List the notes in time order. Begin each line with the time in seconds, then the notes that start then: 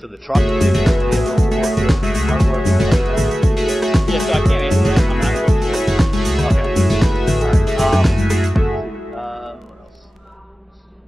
0.35 F#1 A3 F#4 G#4 C#5 E5, kick, closed hi-hat, shaker
0.49 closed hi-hat
0.61 F#2, snare, closed hi-hat, open hi-hat, high bongo, high conga, shaker
0.74 F#1 A3 F#4 G#4 E5, closed hi-hat, shaker
0.86 B4, kick, snare, closed hi-hat, high bongo, shaker
1.00 closed hi-hat
1.12 A1, cross-stick, snare, closed hi-hat, open hi-hat, shaker
1.26 snare, closed hi-hat, high bongo, shaker
1.38 A4, kick, closed hi-hat, high conga, shaker
1.51 A3 F#4 G#4 E5, closed hi-hat, high bongo, shaker
1.63 C#5, cross-stick, closed hi-hat, open hi-hat, shaker
1.77 F#1 A3 F#4 G#4 E5, closed hi-hat, shaker
1.89 kick, snare, closed hi-hat, high bongo, shaker
2.03 A3 F#4 G#4 E5, snare, closed hi-hat, high conga, shaker
2.14 C#2 A3 F#4 G#4 E5, snare, closed hi-hat, open hi-hat, high bongo, shaker
2.28 cross-stick, closed hi-hat, low conga, shaker
2.40 F#1 C#5, kick, snare, closed hi-hat, shaker
2.54 closed hi-hat, high bongo
2.65 F#2, snare, closed hi-hat, open hi-hat, high conga, shaker
2.79 F#1 A3 F#4 G#4 E5, snare, high bongo, shaker
2.91 B4, kick, snare, closed hi-hat, shaker
3.05 closed hi-hat
3.17 A1, cross-stick, closed hi-hat, open hi-hat, high bongo, low conga, shaker
3.31 closed hi-hat, shaker
3.43 A4, kick, closed hi-hat, high bongo, high conga, shaker
3.56 A3 F#4 G#4 E5, snare, closed hi-hat, shaker
3.69 C#5, snare, closed hi-hat, open hi-hat, shaker
3.82 A3 F#4 G#4 E5, cross-stick, closed hi-hat, high bongo, shaker
3.94 kick, snare, closed hi-hat, open hi-hat, shaker
4.08 A3 F#4 G#4 E5, closed hi-hat, high bongo, high conga, shaker
4.20 A3 F#4 G#4 E5, cross-stick, closed hi-hat, open hi-hat, shaker
4.33 F#1, snare, closed hi-hat, shaker
4.45 F#1 E4 F#4 C#5, kick, closed hi-hat, high bongo, shaker
4.59 closed hi-hat
4.71 F#2, snare, closed hi-hat, open hi-hat, high bongo, high conga, shaker
4.85 F#1 A3 F#4 G#4 E5, closed hi-hat, shaker
4.97 B4, kick, snare, closed hi-hat, shaker
5.10 closed hi-hat, high bongo
5.22 A1, cross-stick, snare, closed hi-hat, open hi-hat, shaker
5.36 snare, closed hi-hat, high bongo, shaker
5.48 A4, kick, closed hi-hat, high conga, shaker
5.62 A3 F#4 G#4 E5, closed hi-hat, shaker
5.73 C#5, cross-stick, closed hi-hat, open hi-hat, high bongo, shaker
5.87 F#1 A3 F#4 G#4 E5, closed hi-hat, shaker
5.99 kick, snare, closed hi-hat, high bongo, shaker
6.13 A3 F#4 G#4 E5, snare, closed hi-hat, high conga, shaker
6.25 C#2 A3 F#4 G#4 E5, snare, closed hi-hat, open hi-hat, shaker
6.38 cross-stick, snare, closed hi-hat, high bongo, low conga, shaker
6.50 F#1 C#5, kick, closed hi-hat, shaker
6.64 closed hi-hat, high bongo
6.76 F#2, closed hi-hat, open hi-hat, high conga, shaker
6.90 F#1 A3 F#4 G#4 E5, closed hi-hat, shaker
7.01 B4, kick, snare, closed hi-hat, high bongo, shaker
7.16 closed hi-hat
7.27 A1, cross-stick, closed hi-hat, open hi-hat, high bongo, low conga, shaker
7.41 A4, closed hi-hat, shaker
7.53 F#2, kick, closed hi-hat, high conga, shaker
7.67 A3 F#4 G#4 E5, snare, closed hi-hat, high bongo, shaker
7.78 F#1 A3 F#4 G#4 E5, snare, closed hi-hat, open hi-hat, shaker
7.92 F#2 A3 F#4 E5 G#5, cross-stick, closed hi-hat, high bongo, shaker
8.04 kick, snare, closed hi-hat, open hi-hat, shaker
8.18 closed hi-hat, high conga, shaker
8.30 A3 F#4 G#4 E5, cross-stick, closed hi-hat, open hi-hat, high bongo, shaker
8.44 snare, closed hi-hat, shaker
8.55 F#1 G#3 A3 E4 F#4 G#4 A4 E5, kick